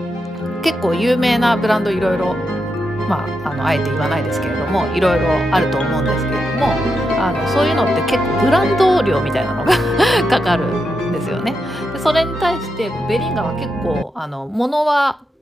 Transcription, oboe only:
0.40 F4
3.50 D#4
4.28 F4
5.04 D#4
5.80 D#4
6.58 C4
7.34 E4
8.11 F4
8.88 D#4
10.45 D4
11.25 C4
12.89 C5

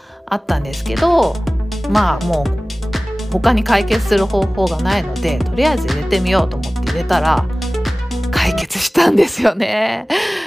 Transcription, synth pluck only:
0.49 E4
0.61 A3
0.86 A3
0.98 A3
1.10 F#4
1.23 A3
1.35 A3
1.47 E4
1.60 A3
1.72 A3
1.84 D4
1.96 A3
2.09 E4
2.21 A3
2.33 A3
2.45 G4
2.58 A3
2.82 A3
2.95 A3
3.07 A4
3.19 A3
3.32 A3
3.44 G4
3.56 A3
3.68 A3
3.81 F#4
3.93 A3
4.05 G4
4.18 A3
4.30 A3
4.42 F#4
4.55 B3
4.79 B3
4.91 B3
5.04 F#4
5.16 B3
5.28 B3
5.40 F#4
5.53 B3
5.65 B3
5.77 E4
5.90 B3
6.02 F#4
6.14 B3
6.27 B3
6.39 F#4
6.51 B3
6.76 B3
6.88 B3
7.00 F#4
7.13 B3
7.25 B3
7.37 F#4
7.50 B3
7.62 B3
7.74 A4
7.86 B3
7.99 B4
8.11 B3
8.23 B3
8.36 E4
8.48 G3

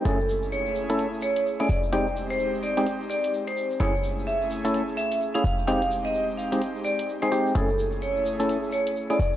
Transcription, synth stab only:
0.05 A3 C#4 E4 G#4
0.90 A3 C#4 E4 A4
1.60 A3 C#4 E4 G#4
1.92 G#3 C4 D#4 G4
2.77 G#3 C4 D#4 G4
3.80 A3 C#4 E4 G#4
4.65 A3 C#4 E4 A4
5.35 A3 C#4 E4 G#4
5.67 G#3 C4 D#4 G4
6.52 G#3 C4 D#4 G4
7.22 G#3 C4 D#4 G#4
7.32 G#3 C4 D#4 G4
7.55 A3 C#4 E4 G#4
8.40 A3 C#4 E4 A4
9.10 A3 C#4 E4 G#4

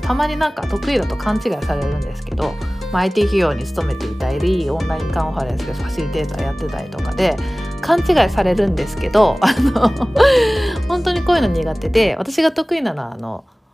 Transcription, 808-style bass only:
0.03 G1
0.63 G1
1.02 G1
1.62 D#1
1.82 D#1
2.32 D#1
2.61 D#1
3.21 C2
3.81 C2
4.20 C2
4.40 C2
4.80 G1
5.00 D2
5.10 G1
5.50 G1
5.79 G1
6.39 G1
6.99 G1
7.38 G1
7.98 D#1
8.18 D#1
8.67 D#1
8.97 D#1
9.57 C2
10.16 C2
10.56 C2
10.76 C2
11.16 G1
11.36 D2
11.45 G1
11.85 G1

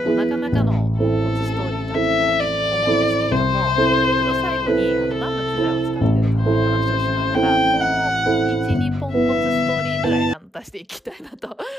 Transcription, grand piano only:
Already playing: B3 E4 G#4
0.05 B3 E4 G#4
0.52 A1
0.99 C4 E4 A4
1.94 C4 E4 A4
2.87 C4 E4 A4
3.31 C2
3.77 C4 E4 A4
4.67 C4 E4 A4
5.57 C4 E4 A4
6.01 A1
6.45 C4 E4 A4
7.35 C4 E4 A4
8.26 C4 E4 A4
8.70 G1
9.14 B3 E4 B4
10.04 B3 E4 B4

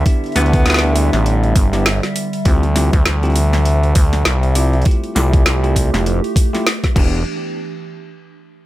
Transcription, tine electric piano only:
0.06 B3 D4 E4 G4
0.36 B3 D4 E4 G4
0.83 B3 D4 E4 G4
1.73 B3 D4 E4 G4
2.45 C4 E4 F4 G4
2.75 C4 E4 F4 G4
3.23 C4 E4 F4 G4
4.56 C4 E4 F4 G4
4.86 A3 E4 F4 G4
5.15 A3 E4 F4 G4
5.63 A3 E4 F4 G4
6.53 A3 E4 F4 G4
6.96 B3 D4 E4 G4

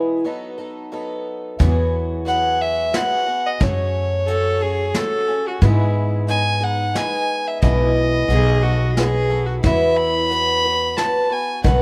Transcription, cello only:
4.28 A4
4.62 G#4
4.96 A4
5.48 F#4
5.65 E4
8.31 G#4
8.63 F#4
8.97 G#4
9.46 F#4
9.61 E4

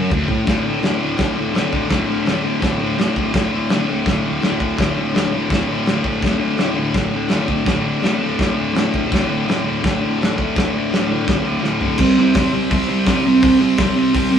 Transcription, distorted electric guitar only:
Already playing: F#2
0.13 D2
0.29 A2
0.45 D2 A2
0.49 D3
0.63 A2 D3
0.80 D2 A2
0.84 D3
0.99 D2 A2 D3
1.17 D2 A2 D3
1.35 A2 D3
1.53 D2 A2 D3
1.72 A2 D3
1.88 D2 A2 D3
2.06 A2 D3
2.24 D2 A2 D3
2.42 D2 A2 D3
2.60 D2 A2 D3
2.78 A2 D3
2.97 D2 A2 D3
3.16 A2 D3
3.32 D2 A2 D3
3.52 A2 D3
3.70 D2 A2 D3
3.87 D2 A2 D3
4.05 D2 A2
4.10 D3
4.24 A2 D3
4.41 D2 A2 D3
4.60 D3
4.64 A2
4.77 D2 A2 D3
4.95 D3
4.99 A2
5.13 D2 A2
5.17 D3
5.31 A2 D3
5.35 D2
5.51 D2 A2 D3
5.68 A2 D3
5.88 D2 A2 D3
6.03 D3
6.07 A2
6.21 D2 A2 D3
6.38 A2 D3
6.57 D2 A2 D3
6.74 A2 D3
6.78 D2
6.94 D2 A2 D3
7.12 A2 D3
7.28 D2 A2 D3
7.48 A2 D3
7.64 D2 A2
7.68 D3
7.81 D3
7.86 A2
8.01 D2 A2 D3
8.19 D2 A2 D3
8.38 D2 A2
8.42 D3
8.54 A2 D3
8.73 D2 A2
8.77 D3
8.91 A2 D3
9.07 D2 A2
9.11 D3
9.27 A2 D3
9.45 D2 A2 D3
9.62 A2 D3
9.67 D2
9.81 D2 A2 D3
9.99 D3
10.04 A2
10.18 D2 A2
10.22 D3
10.36 D3
10.41 A2
10.55 D2 A2 D3
10.73 D3
10.77 A2
10.90 D2 A2 D3
11.08 D2 A2 D3
11.25 D2 A2
11.29 D3
11.43 A2 D3
11.59 D2 A2 D3
11.79 A2 D3
11.99 C3 G3 C4
12.18 C3 G3 C4
12.36 C3 G3 C4
12.53 C3 G3 C4
12.71 C3 G3 C4
12.88 C3 G3 C4
13.07 C3 G3 C4
13.26 C3 G3 C4
13.43 C3 G3 C4
13.60 C3 G3 C4
13.79 C3 G3 C4
13.96 C3 G3 C4
14.14 C3 G3 C4
14.31 C3 G3 C4

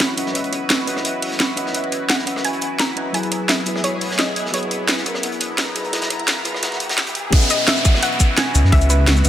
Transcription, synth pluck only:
2.10 F#5
2.45 G#5
2.80 A#5
3.14 G#5
3.49 E5
3.84 C#5
4.19 D#5
4.54 C#5
7.50 D#5
7.68 E5
8.03 F#5
8.37 G#5
8.72 E5
8.90 B4

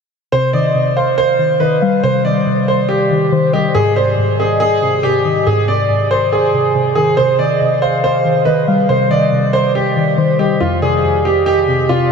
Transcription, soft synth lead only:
0.54 D#5
0.96 F5
1.61 D#5
1.82 F5
2.25 D#5
2.68 D5
3.32 C5
3.53 D#5
3.96 D5
4.39 D#5
5.03 D5
5.25 D#5
5.68 D5
6.10 C5
7.39 D#5
7.82 F5
8.46 D#5
8.68 F5
9.11 D#5
9.53 D5
10.18 C5
10.39 D#5
10.82 D5
11.25 D#5
11.89 D5

